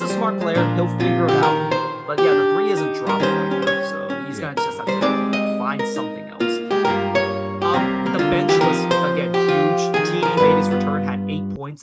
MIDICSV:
0, 0, Header, 1, 2, 480
1, 0, Start_track
1, 0, Tempo, 444444
1, 1552, Time_signature, 4, 2, 24, 8
1, 3461, Tempo, 456969
1, 6821, Tempo, 446097
1, 12369, End_track
2, 0, Start_track
2, 0, Title_t, "Hollow-body jazz guitar"
2, 0, Program_c, 0, 26
2, 0, Note_on_c, 0, 60, 44
2, 0, Note_on_c, 0, 63, 38
2, 0, Note_on_c, 0, 72, 83
2, 105, Note_on_c, 0, 55, 57
2, 436, Note_off_c, 0, 55, 0
2, 443, Note_on_c, 0, 56, 58
2, 580, Note_off_c, 0, 60, 0
2, 580, Note_off_c, 0, 63, 0
2, 584, Note_off_c, 0, 72, 0
2, 592, Note_on_c, 0, 46, 75
2, 595, Note_off_c, 0, 56, 0
2, 603, Note_on_c, 0, 53, 46
2, 612, Note_on_c, 0, 62, 46
2, 617, Note_on_c, 0, 65, 42
2, 623, Note_on_c, 0, 70, 48
2, 1067, Note_off_c, 0, 65, 0
2, 1077, Note_on_c, 0, 48, 65
2, 1085, Note_on_c, 0, 65, 70
2, 1383, Note_off_c, 0, 70, 0
2, 1387, Note_on_c, 0, 67, 90
2, 1401, Note_off_c, 0, 48, 0
2, 1416, Note_on_c, 0, 50, 61
2, 1534, Note_off_c, 0, 46, 0
2, 1536, Note_off_c, 0, 67, 0
2, 1541, Note_on_c, 0, 70, 103
2, 1544, Note_off_c, 0, 62, 0
2, 1555, Note_off_c, 0, 50, 0
2, 1556, Note_off_c, 0, 65, 0
2, 1557, Note_off_c, 0, 53, 0
2, 1559, Note_on_c, 0, 51, 68
2, 1714, Note_off_c, 0, 70, 0
2, 1852, Note_on_c, 0, 72, 104
2, 2335, Note_off_c, 0, 72, 0
2, 2354, Note_on_c, 0, 67, 89
2, 2503, Note_on_c, 0, 62, 46
2, 2993, Note_on_c, 0, 63, 48
2, 3309, Note_off_c, 0, 67, 0
2, 3311, Note_on_c, 0, 55, 62
2, 3340, Note_on_c, 0, 70, 82
2, 3440, Note_off_c, 0, 51, 0
2, 3444, Note_off_c, 0, 62, 0
2, 3453, Note_on_c, 0, 51, 63
2, 3460, Note_off_c, 0, 55, 0
2, 3464, Note_on_c, 0, 55, 42
2, 3469, Note_on_c, 0, 61, 50
2, 3475, Note_off_c, 0, 63, 0
2, 3479, Note_off_c, 0, 70, 0
2, 3480, Note_on_c, 0, 67, 42
2, 3488, Note_on_c, 0, 72, 90
2, 3769, Note_off_c, 0, 61, 0
2, 3782, Note_off_c, 0, 67, 0
2, 3782, Note_on_c, 0, 61, 41
2, 3786, Note_on_c, 0, 67, 43
2, 3888, Note_off_c, 0, 72, 0
2, 3901, Note_on_c, 0, 72, 59
2, 3941, Note_off_c, 0, 72, 0
2, 3949, Note_on_c, 0, 73, 86
2, 4386, Note_off_c, 0, 61, 0
2, 4399, Note_on_c, 0, 61, 43
2, 4893, Note_off_c, 0, 73, 0
2, 4897, Note_on_c, 0, 70, 80
2, 5205, Note_off_c, 0, 55, 0
2, 5209, Note_on_c, 0, 55, 53
2, 5221, Note_off_c, 0, 70, 0
2, 5226, Note_on_c, 0, 72, 78
2, 5354, Note_off_c, 0, 61, 0
2, 5355, Note_off_c, 0, 51, 0
2, 5359, Note_on_c, 0, 56, 61
2, 5363, Note_off_c, 0, 55, 0
2, 5367, Note_on_c, 0, 60, 48
2, 5368, Note_off_c, 0, 72, 0
2, 5372, Note_on_c, 0, 74, 91
2, 5374, Note_on_c, 0, 63, 46
2, 5379, Note_off_c, 0, 67, 0
2, 5383, Note_on_c, 0, 67, 40
2, 5689, Note_off_c, 0, 74, 0
2, 5694, Note_on_c, 0, 75, 93
2, 6176, Note_off_c, 0, 67, 0
2, 6180, Note_on_c, 0, 70, 75
2, 6341, Note_off_c, 0, 63, 0
2, 6355, Note_on_c, 0, 63, 45
2, 6663, Note_off_c, 0, 75, 0
2, 6815, Note_off_c, 0, 60, 0
2, 6817, Note_off_c, 0, 70, 0
2, 6819, Note_off_c, 0, 63, 0
2, 6820, Note_on_c, 0, 58, 60
2, 6823, Note_on_c, 0, 65, 62
2, 6991, Note_off_c, 0, 65, 0
2, 7146, Note_on_c, 0, 67, 80
2, 7147, Note_off_c, 0, 58, 0
2, 7148, Note_off_c, 0, 56, 0
2, 7161, Note_on_c, 0, 56, 58
2, 7293, Note_off_c, 0, 67, 0
2, 7297, Note_on_c, 0, 70, 94
2, 7309, Note_off_c, 0, 56, 0
2, 7322, Note_on_c, 0, 43, 65
2, 7331, Note_on_c, 0, 55, 50
2, 7338, Note_on_c, 0, 58, 47
2, 7353, Note_on_c, 0, 65, 46
2, 7621, Note_off_c, 0, 70, 0
2, 7625, Note_on_c, 0, 73, 106
2, 8106, Note_off_c, 0, 73, 0
2, 8126, Note_on_c, 0, 67, 73
2, 8251, Note_off_c, 0, 55, 0
2, 8255, Note_on_c, 0, 48, 67
2, 8261, Note_off_c, 0, 58, 0
2, 8264, Note_on_c, 0, 55, 46
2, 8269, Note_off_c, 0, 65, 0
2, 8271, Note_off_c, 0, 67, 0
2, 8272, Note_off_c, 0, 43, 0
2, 8273, Note_on_c, 0, 58, 51
2, 8279, Note_on_c, 0, 70, 47
2, 8588, Note_off_c, 0, 58, 0
2, 8595, Note_off_c, 0, 70, 0
2, 8601, Note_on_c, 0, 58, 40
2, 8609, Note_on_c, 0, 70, 42
2, 8739, Note_off_c, 0, 48, 0
2, 8742, Note_on_c, 0, 65, 92
2, 8753, Note_on_c, 0, 50, 58
2, 9059, Note_off_c, 0, 70, 0
2, 9063, Note_on_c, 0, 67, 96
2, 9065, Note_off_c, 0, 50, 0
2, 9067, Note_off_c, 0, 65, 0
2, 9069, Note_on_c, 0, 52, 64
2, 9189, Note_off_c, 0, 67, 0
2, 9193, Note_on_c, 0, 70, 110
2, 9204, Note_off_c, 0, 55, 0
2, 9210, Note_off_c, 0, 58, 0
2, 9210, Note_on_c, 0, 53, 75
2, 9215, Note_on_c, 0, 60, 48
2, 9222, Note_off_c, 0, 52, 0
2, 9227, Note_on_c, 0, 63, 48
2, 9365, Note_off_c, 0, 70, 0
2, 9516, Note_on_c, 0, 72, 106
2, 9976, Note_off_c, 0, 72, 0
2, 9980, Note_on_c, 0, 67, 90
2, 10132, Note_off_c, 0, 63, 0
2, 10136, Note_on_c, 0, 65, 86
2, 10621, Note_off_c, 0, 67, 0
2, 10625, Note_on_c, 0, 68, 90
2, 10650, Note_on_c, 0, 51, 62
2, 10929, Note_off_c, 0, 68, 0
2, 10933, Note_on_c, 0, 70, 87
2, 10960, Note_off_c, 0, 53, 0
2, 10964, Note_on_c, 0, 53, 65
2, 10974, Note_off_c, 0, 51, 0
2, 11088, Note_off_c, 0, 70, 0
2, 11092, Note_on_c, 0, 71, 87
2, 11107, Note_off_c, 0, 60, 0
2, 11108, Note_off_c, 0, 65, 0
2, 11119, Note_off_c, 0, 53, 0
2, 11119, Note_on_c, 0, 43, 66
2, 11124, Note_on_c, 0, 55, 47
2, 11134, Note_on_c, 0, 59, 46
2, 11140, Note_on_c, 0, 65, 45
2, 11442, Note_off_c, 0, 59, 0
2, 11455, Note_off_c, 0, 65, 0
2, 11455, Note_on_c, 0, 59, 43
2, 11466, Note_on_c, 0, 65, 43
2, 12369, Note_off_c, 0, 43, 0
2, 12369, Note_off_c, 0, 55, 0
2, 12369, Note_off_c, 0, 59, 0
2, 12369, Note_off_c, 0, 65, 0
2, 12369, Note_off_c, 0, 71, 0
2, 12369, End_track
0, 0, End_of_file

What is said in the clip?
a smart player. He'll figure it out. But yeah, the three isn't dropping right now, so he's gonna just have to find something else. Um, the bench was again huge. TD made his return, had eight points